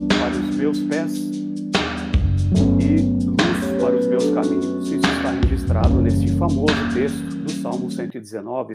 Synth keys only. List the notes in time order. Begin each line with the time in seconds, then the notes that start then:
Already playing: E3 G3 B3 D4
2.51 F#3 A3
2.57 B3 C#4
5.80 E3 G3
5.86 A#3 C#4